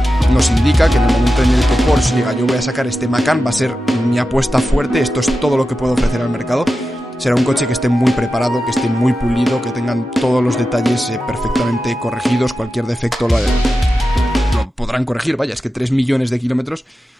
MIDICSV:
0, 0, Header, 1, 7, 480
1, 0, Start_track
1, 0, Key_signature, 5, "minor"
1, 0, Tempo, 348837
1, 1022, Time_signature, 4, 2, 24, 8
1, 20174, End_track
2, 0, Start_track
2, 0, Title_t, "Flute"
2, 0, Program_c, 0, 73
2, 67, Note_on_c, 0, 82, 114
2, 306, Note_on_c, 0, 80, 102
2, 327, Note_off_c, 0, 82, 0
2, 544, Note_on_c, 0, 78, 98
2, 565, Note_off_c, 0, 80, 0
2, 787, Note_on_c, 0, 80, 110
2, 808, Note_off_c, 0, 78, 0
2, 2465, Note_off_c, 0, 80, 0
2, 10861, Note_on_c, 0, 79, 98
2, 11580, Note_on_c, 0, 82, 114
2, 11601, Note_off_c, 0, 79, 0
2, 12061, Note_on_c, 0, 79, 98
2, 12082, Note_off_c, 0, 82, 0
2, 12298, Note_off_c, 0, 79, 0
2, 12306, Note_on_c, 0, 79, 102
2, 13689, Note_off_c, 0, 79, 0
2, 14702, Note_on_c, 0, 78, 88
2, 15418, Note_on_c, 0, 82, 100
2, 15439, Note_off_c, 0, 78, 0
2, 15660, Note_on_c, 0, 83, 109
2, 15681, Note_off_c, 0, 82, 0
2, 16140, Note_on_c, 0, 80, 104
2, 16161, Note_off_c, 0, 83, 0
2, 17821, Note_off_c, 0, 80, 0
2, 18550, Note_on_c, 0, 78, 98
2, 19271, Note_on_c, 0, 82, 117
2, 19292, Note_off_c, 0, 78, 0
2, 19752, Note_on_c, 0, 80, 103
2, 19773, Note_off_c, 0, 82, 0
2, 19983, Note_off_c, 0, 80, 0
2, 19991, Note_on_c, 0, 80, 107
2, 20174, Note_off_c, 0, 80, 0
2, 20174, End_track
3, 0, Start_track
3, 0, Title_t, "Analog synth pad"
3, 0, Program_c, 1, 89
3, 0, Note_on_c, 1, 59, 90
3, 0, Note_on_c, 1, 64, 83
3, 0, Note_on_c, 1, 66, 101
3, 0, Note_on_c, 1, 75, 81
3, 2888, Note_off_c, 1, 64, 0
3, 2901, Note_off_c, 1, 59, 0
3, 2902, Note_off_c, 1, 66, 0
3, 2903, Note_off_c, 1, 75, 0
3, 2945, Note_on_c, 1, 59, 80
3, 2945, Note_on_c, 1, 63, 77
3, 2945, Note_on_c, 1, 66, 76
3, 2945, Note_on_c, 1, 70, 92
3, 2946, Note_on_c, 1, 44, 81
3, 6745, Note_off_c, 1, 63, 0
3, 6745, Note_off_c, 1, 70, 0
3, 6746, Note_off_c, 1, 44, 0
3, 6787, Note_on_c, 1, 75, 77
3, 6788, Note_on_c, 1, 52, 86
3, 6789, Note_on_c, 1, 68, 96
3, 10329, Note_off_c, 1, 59, 0
3, 10329, Note_off_c, 1, 66, 0
3, 10349, Note_off_c, 1, 52, 0
3, 10349, Note_off_c, 1, 68, 0
3, 10349, Note_off_c, 1, 75, 0
3, 10389, Note_on_c, 1, 61, 75
3, 10391, Note_on_c, 1, 64, 77
3, 10391, Note_on_c, 1, 70, 91
3, 10393, Note_on_c, 1, 67, 77
3, 14425, Note_off_c, 1, 61, 0
3, 14426, Note_off_c, 1, 70, 0
3, 14427, Note_off_c, 1, 67, 0
3, 14465, Note_on_c, 1, 66, 81
3, 14467, Note_on_c, 1, 68, 80
3, 14467, Note_on_c, 1, 71, 78
3, 14468, Note_on_c, 1, 75, 92
3, 14469, Note_on_c, 1, 49, 83
3, 17291, Note_off_c, 1, 64, 0
3, 17315, Note_off_c, 1, 66, 0
3, 17316, Note_off_c, 1, 68, 0
3, 17316, Note_off_c, 1, 71, 0
3, 17316, Note_off_c, 1, 75, 0
3, 17317, Note_off_c, 1, 49, 0
3, 18303, Note_on_c, 1, 59, 89
3, 18304, Note_on_c, 1, 66, 81
3, 18304, Note_on_c, 1, 70, 98
3, 18305, Note_on_c, 1, 75, 78
3, 20174, Note_off_c, 1, 59, 0
3, 20174, Note_off_c, 1, 66, 0
3, 20174, Note_off_c, 1, 70, 0
3, 20174, Note_off_c, 1, 75, 0
3, 20174, End_track
4, 0, Start_track
4, 0, Title_t, "Hollow-body jazz guitar"
4, 0, Program_c, 2, 26
4, 280, Note_on_c, 2, 61, 85
4, 290, Note_on_c, 2, 64, 72
4, 303, Note_on_c, 2, 66, 77
4, 312, Note_on_c, 2, 71, 75
4, 323, Note_on_c, 2, 75, 91
4, 402, Note_off_c, 2, 61, 0
4, 407, Note_off_c, 2, 64, 0
4, 413, Note_off_c, 2, 66, 0
4, 418, Note_off_c, 2, 71, 0
4, 424, Note_off_c, 2, 75, 0
4, 1217, Note_on_c, 2, 61, 85
4, 1241, Note_on_c, 2, 64, 82
4, 1261, Note_on_c, 2, 66, 77
4, 1283, Note_on_c, 2, 71, 76
4, 1306, Note_on_c, 2, 78, 95
4, 2172, Note_off_c, 2, 61, 0
4, 2184, Note_off_c, 2, 64, 0
4, 2194, Note_off_c, 2, 66, 0
4, 2198, Note_on_c, 2, 61, 107
4, 2204, Note_off_c, 2, 78, 0
4, 2205, Note_off_c, 2, 71, 0
4, 2210, Note_on_c, 2, 64, 100
4, 2219, Note_on_c, 2, 66, 98
4, 2232, Note_on_c, 2, 71, 98
4, 2241, Note_on_c, 2, 75, 122
4, 2304, Note_off_c, 2, 61, 0
4, 2314, Note_off_c, 2, 64, 0
4, 2321, Note_on_c, 2, 61, 86
4, 2327, Note_off_c, 2, 66, 0
4, 2331, Note_on_c, 2, 64, 81
4, 2334, Note_off_c, 2, 71, 0
4, 2338, Note_off_c, 2, 75, 0
4, 2343, Note_on_c, 2, 66, 83
4, 2353, Note_on_c, 2, 71, 78
4, 2365, Note_on_c, 2, 75, 100
4, 2544, Note_off_c, 2, 61, 0
4, 2549, Note_off_c, 2, 64, 0
4, 2555, Note_off_c, 2, 66, 0
4, 2560, Note_off_c, 2, 71, 0
4, 2564, Note_on_c, 2, 61, 103
4, 2566, Note_off_c, 2, 75, 0
4, 2575, Note_on_c, 2, 64, 87
4, 2584, Note_on_c, 2, 66, 90
4, 2598, Note_on_c, 2, 71, 91
4, 2607, Note_on_c, 2, 78, 110
4, 2677, Note_off_c, 2, 61, 0
4, 2682, Note_off_c, 2, 64, 0
4, 2687, Note_off_c, 2, 66, 0
4, 2693, Note_off_c, 2, 71, 0
4, 2698, Note_off_c, 2, 78, 0
4, 2895, Note_on_c, 2, 59, 71
4, 2917, Note_on_c, 2, 66, 65
4, 2939, Note_on_c, 2, 68, 67
4, 2959, Note_on_c, 2, 70, 64
4, 2982, Note_on_c, 2, 75, 79
4, 6724, Note_off_c, 2, 59, 0
4, 6741, Note_on_c, 2, 59, 72
4, 6742, Note_off_c, 2, 66, 0
4, 6753, Note_off_c, 2, 68, 0
4, 6762, Note_on_c, 2, 64, 64
4, 6763, Note_off_c, 2, 70, 0
4, 6775, Note_off_c, 2, 75, 0
4, 6784, Note_on_c, 2, 66, 67
4, 6805, Note_on_c, 2, 68, 62
4, 6826, Note_on_c, 2, 75, 79
4, 10333, Note_off_c, 2, 64, 0
4, 10334, Note_off_c, 2, 59, 0
4, 10338, Note_on_c, 2, 61, 74
4, 10354, Note_off_c, 2, 66, 0
4, 10359, Note_on_c, 2, 64, 66
4, 10366, Note_off_c, 2, 68, 0
4, 10376, Note_off_c, 2, 64, 0
4, 10377, Note_off_c, 2, 75, 0
4, 10381, Note_on_c, 2, 67, 69
4, 10402, Note_on_c, 2, 70, 70
4, 10425, Note_on_c, 2, 75, 86
4, 14173, Note_off_c, 2, 61, 0
4, 14194, Note_off_c, 2, 67, 0
4, 14205, Note_off_c, 2, 70, 0
4, 14216, Note_off_c, 2, 75, 0
4, 14418, Note_on_c, 2, 61, 74
4, 14440, Note_on_c, 2, 64, 68
4, 14461, Note_on_c, 2, 66, 67
4, 14484, Note_on_c, 2, 71, 64
4, 14505, Note_on_c, 2, 75, 79
4, 17320, Note_off_c, 2, 61, 0
4, 17331, Note_off_c, 2, 64, 0
4, 17342, Note_off_c, 2, 66, 0
4, 17353, Note_off_c, 2, 71, 0
4, 17363, Note_off_c, 2, 75, 0
4, 18520, Note_on_c, 2, 59, 98
4, 18531, Note_on_c, 2, 66, 91
4, 18542, Note_on_c, 2, 68, 89
4, 18551, Note_on_c, 2, 70, 88
4, 18564, Note_on_c, 2, 75, 103
4, 18642, Note_off_c, 2, 59, 0
4, 18647, Note_off_c, 2, 66, 0
4, 18653, Note_off_c, 2, 68, 0
4, 18657, Note_off_c, 2, 70, 0
4, 18664, Note_off_c, 2, 75, 0
4, 19480, Note_on_c, 2, 59, 84
4, 19492, Note_on_c, 2, 66, 74
4, 19502, Note_on_c, 2, 68, 70
4, 19514, Note_on_c, 2, 70, 73
4, 19524, Note_on_c, 2, 75, 90
4, 19602, Note_off_c, 2, 59, 0
4, 19608, Note_off_c, 2, 66, 0
4, 19613, Note_off_c, 2, 68, 0
4, 19619, Note_off_c, 2, 70, 0
4, 19624, Note_off_c, 2, 75, 0
4, 20174, End_track
5, 0, Start_track
5, 0, Title_t, "808-style bass"
5, 0, Program_c, 3, 38
5, 0, Note_on_c, 3, 32, 91
5, 284, Note_off_c, 3, 32, 0
5, 299, Note_on_c, 3, 37, 102
5, 762, Note_off_c, 3, 37, 0
5, 779, Note_on_c, 3, 40, 88
5, 997, Note_off_c, 3, 40, 0
5, 1019, Note_on_c, 3, 37, 108
5, 1237, Note_off_c, 3, 37, 0
5, 1258, Note_on_c, 3, 32, 91
5, 1972, Note_off_c, 3, 32, 0
5, 1980, Note_on_c, 3, 32, 91
5, 2683, Note_off_c, 3, 32, 0
5, 2699, Note_on_c, 3, 37, 94
5, 2814, Note_off_c, 3, 37, 0
5, 18299, Note_on_c, 3, 32, 104
5, 18518, Note_off_c, 3, 32, 0
5, 18542, Note_on_c, 3, 27, 88
5, 19484, Note_off_c, 3, 27, 0
5, 19502, Note_on_c, 3, 32, 107
5, 19964, Note_off_c, 3, 32, 0
5, 19982, Note_on_c, 3, 35, 82
5, 20174, Note_off_c, 3, 35, 0
5, 20174, End_track
6, 0, Start_track
6, 0, Title_t, "Downlifter"
6, 0, Program_c, 4, 103
6, 18301, Note_on_c, 4, 60, 78
6, 20174, Note_off_c, 4, 60, 0
6, 20174, End_track
7, 0, Start_track
7, 0, Title_t, "Drums"
7, 61, Note_on_c, 9, 51, 85
7, 62, Note_on_c, 9, 42, 73
7, 198, Note_off_c, 9, 51, 0
7, 200, Note_off_c, 9, 42, 0
7, 299, Note_on_c, 9, 36, 100
7, 302, Note_on_c, 9, 42, 97
7, 316, Note_on_c, 9, 51, 72
7, 428, Note_off_c, 9, 51, 0
7, 428, Note_on_c, 9, 51, 41
7, 437, Note_off_c, 9, 36, 0
7, 440, Note_off_c, 9, 42, 0
7, 541, Note_off_c, 9, 51, 0
7, 541, Note_on_c, 9, 51, 92
7, 543, Note_on_c, 9, 38, 115
7, 543, Note_on_c, 9, 42, 74
7, 546, Note_off_c, 9, 38, 0
7, 546, Note_on_c, 9, 38, 116
7, 666, Note_on_c, 9, 36, 59
7, 675, Note_off_c, 9, 38, 0
7, 675, Note_on_c, 9, 38, 45
7, 679, Note_off_c, 9, 51, 0
7, 680, Note_off_c, 9, 42, 0
7, 781, Note_on_c, 9, 51, 66
7, 783, Note_on_c, 9, 42, 94
7, 803, Note_off_c, 9, 36, 0
7, 813, Note_off_c, 9, 38, 0
7, 913, Note_off_c, 9, 51, 0
7, 913, Note_on_c, 9, 51, 43
7, 920, Note_off_c, 9, 42, 0
7, 1020, Note_on_c, 9, 36, 127
7, 1022, Note_on_c, 9, 42, 85
7, 1024, Note_off_c, 9, 51, 0
7, 1024, Note_on_c, 9, 51, 97
7, 1141, Note_on_c, 9, 38, 56
7, 1158, Note_off_c, 9, 36, 0
7, 1160, Note_off_c, 9, 42, 0
7, 1162, Note_off_c, 9, 51, 0
7, 1256, Note_on_c, 9, 51, 68
7, 1263, Note_on_c, 9, 42, 94
7, 1279, Note_off_c, 9, 38, 0
7, 1394, Note_off_c, 9, 51, 0
7, 1400, Note_off_c, 9, 42, 0
7, 1495, Note_on_c, 9, 38, 111
7, 1503, Note_on_c, 9, 51, 102
7, 1504, Note_off_c, 9, 38, 0
7, 1504, Note_on_c, 9, 38, 118
7, 1504, Note_on_c, 9, 42, 83
7, 1640, Note_off_c, 9, 51, 0
7, 1641, Note_off_c, 9, 38, 0
7, 1641, Note_off_c, 9, 42, 0
7, 1740, Note_on_c, 9, 38, 110
7, 1740, Note_on_c, 9, 51, 85
7, 1744, Note_on_c, 9, 42, 99
7, 1868, Note_off_c, 9, 38, 0
7, 1868, Note_on_c, 9, 38, 106
7, 1875, Note_off_c, 9, 51, 0
7, 1875, Note_on_c, 9, 51, 94
7, 1881, Note_off_c, 9, 42, 0
7, 1977, Note_off_c, 9, 38, 0
7, 1977, Note_on_c, 9, 38, 93
7, 1984, Note_on_c, 9, 42, 77
7, 1985, Note_off_c, 9, 51, 0
7, 1985, Note_on_c, 9, 51, 70
7, 2045, Note_off_c, 9, 38, 0
7, 2045, Note_on_c, 9, 38, 93
7, 2055, Note_off_c, 9, 51, 0
7, 2055, Note_on_c, 9, 51, 73
7, 2111, Note_off_c, 9, 51, 0
7, 2111, Note_on_c, 9, 51, 65
7, 2116, Note_off_c, 9, 38, 0
7, 2116, Note_on_c, 9, 38, 88
7, 2122, Note_off_c, 9, 42, 0
7, 2167, Note_off_c, 9, 38, 0
7, 2167, Note_off_c, 9, 51, 0
7, 2167, Note_on_c, 9, 38, 102
7, 2167, Note_on_c, 9, 51, 67
7, 2221, Note_off_c, 9, 51, 0
7, 2221, Note_on_c, 9, 36, 57
7, 2221, Note_on_c, 9, 51, 81
7, 2222, Note_off_c, 9, 38, 0
7, 2222, Note_on_c, 9, 38, 100
7, 2223, Note_on_c, 9, 42, 100
7, 2349, Note_off_c, 9, 51, 0
7, 2349, Note_on_c, 9, 51, 81
7, 2351, Note_off_c, 9, 38, 0
7, 2351, Note_on_c, 9, 38, 122
7, 2358, Note_off_c, 9, 36, 0
7, 2360, Note_off_c, 9, 42, 0
7, 2460, Note_off_c, 9, 38, 0
7, 2460, Note_on_c, 9, 38, 104
7, 2463, Note_off_c, 9, 38, 0
7, 2463, Note_on_c, 9, 38, 118
7, 2463, Note_on_c, 9, 42, 82
7, 2466, Note_off_c, 9, 51, 0
7, 2466, Note_on_c, 9, 51, 79
7, 2585, Note_off_c, 9, 38, 0
7, 2585, Note_on_c, 9, 38, 105
7, 2586, Note_on_c, 9, 36, 103
7, 2589, Note_off_c, 9, 38, 0
7, 2589, Note_off_c, 9, 51, 0
7, 2589, Note_on_c, 9, 38, 51
7, 2589, Note_on_c, 9, 51, 88
7, 2601, Note_off_c, 9, 42, 0
7, 2700, Note_off_c, 9, 51, 0
7, 2700, Note_on_c, 9, 51, 80
7, 2704, Note_off_c, 9, 38, 0
7, 2704, Note_on_c, 9, 38, 80
7, 2704, Note_on_c, 9, 42, 97
7, 2705, Note_off_c, 9, 38, 0
7, 2705, Note_on_c, 9, 38, 104
7, 2724, Note_off_c, 9, 36, 0
7, 2826, Note_off_c, 9, 38, 0
7, 2826, Note_on_c, 9, 38, 104
7, 2828, Note_on_c, 9, 45, 85
7, 2837, Note_off_c, 9, 51, 0
7, 2840, Note_on_c, 9, 51, 88
7, 2841, Note_off_c, 9, 42, 0
7, 2964, Note_off_c, 9, 38, 0
7, 2966, Note_off_c, 9, 45, 0
7, 2977, Note_off_c, 9, 51, 0
7, 3423, Note_on_c, 9, 38, 116
7, 3560, Note_off_c, 9, 38, 0
7, 4382, Note_on_c, 9, 38, 107
7, 4519, Note_off_c, 9, 38, 0
7, 5343, Note_on_c, 9, 38, 112
7, 5480, Note_off_c, 9, 38, 0
7, 6302, Note_on_c, 9, 38, 111
7, 6440, Note_off_c, 9, 38, 0
7, 7262, Note_on_c, 9, 38, 117
7, 7400, Note_off_c, 9, 38, 0
7, 8222, Note_on_c, 9, 38, 112
7, 8360, Note_off_c, 9, 38, 0
7, 9181, Note_on_c, 9, 38, 118
7, 9319, Note_off_c, 9, 38, 0
7, 10141, Note_on_c, 9, 38, 110
7, 10279, Note_off_c, 9, 38, 0
7, 11101, Note_on_c, 9, 38, 116
7, 11239, Note_off_c, 9, 38, 0
7, 12062, Note_on_c, 9, 38, 112
7, 12199, Note_off_c, 9, 38, 0
7, 13023, Note_on_c, 9, 38, 109
7, 13160, Note_off_c, 9, 38, 0
7, 13982, Note_on_c, 9, 38, 110
7, 14120, Note_off_c, 9, 38, 0
7, 14941, Note_on_c, 9, 38, 108
7, 15079, Note_off_c, 9, 38, 0
7, 15901, Note_on_c, 9, 38, 108
7, 16039, Note_off_c, 9, 38, 0
7, 16861, Note_on_c, 9, 38, 114
7, 16999, Note_off_c, 9, 38, 0
7, 18062, Note_on_c, 9, 39, 90
7, 18199, Note_off_c, 9, 39, 0
7, 18292, Note_on_c, 9, 51, 87
7, 18301, Note_on_c, 9, 36, 124
7, 18302, Note_on_c, 9, 42, 84
7, 18302, Note_on_c, 9, 49, 106
7, 18429, Note_off_c, 9, 51, 0
7, 18438, Note_off_c, 9, 36, 0
7, 18440, Note_off_c, 9, 42, 0
7, 18440, Note_off_c, 9, 49, 0
7, 18543, Note_on_c, 9, 42, 99
7, 18551, Note_on_c, 9, 51, 66
7, 18680, Note_off_c, 9, 42, 0
7, 18688, Note_off_c, 9, 51, 0
7, 18778, Note_on_c, 9, 51, 81
7, 18779, Note_on_c, 9, 38, 108
7, 18781, Note_off_c, 9, 38, 0
7, 18781, Note_on_c, 9, 38, 121
7, 18781, Note_on_c, 9, 42, 85
7, 18915, Note_off_c, 9, 51, 0
7, 18919, Note_off_c, 9, 38, 0
7, 18919, Note_off_c, 9, 42, 0
7, 19019, Note_on_c, 9, 51, 68
7, 19022, Note_on_c, 9, 36, 103
7, 19022, Note_on_c, 9, 42, 98
7, 19157, Note_off_c, 9, 51, 0
7, 19159, Note_off_c, 9, 36, 0
7, 19160, Note_off_c, 9, 42, 0
7, 19262, Note_on_c, 9, 51, 85
7, 19264, Note_on_c, 9, 42, 80
7, 19399, Note_off_c, 9, 51, 0
7, 19401, Note_off_c, 9, 42, 0
7, 19502, Note_on_c, 9, 36, 61
7, 19506, Note_on_c, 9, 42, 104
7, 19508, Note_on_c, 9, 51, 68
7, 19637, Note_off_c, 9, 51, 0
7, 19637, Note_on_c, 9, 51, 42
7, 19640, Note_off_c, 9, 36, 0
7, 19643, Note_off_c, 9, 42, 0
7, 19742, Note_off_c, 9, 51, 0
7, 19742, Note_on_c, 9, 51, 89
7, 19746, Note_on_c, 9, 38, 123
7, 19746, Note_on_c, 9, 42, 78
7, 19748, Note_off_c, 9, 38, 0
7, 19748, Note_on_c, 9, 38, 117
7, 19866, Note_off_c, 9, 38, 0
7, 19866, Note_on_c, 9, 38, 47
7, 19880, Note_off_c, 9, 51, 0
7, 19883, Note_off_c, 9, 42, 0
7, 19982, Note_on_c, 9, 51, 62
7, 19985, Note_on_c, 9, 42, 101
7, 20004, Note_off_c, 9, 38, 0
7, 20113, Note_off_c, 9, 51, 0
7, 20113, Note_on_c, 9, 51, 47
7, 20122, Note_off_c, 9, 42, 0
7, 20174, Note_off_c, 9, 51, 0
7, 20174, End_track
0, 0, End_of_file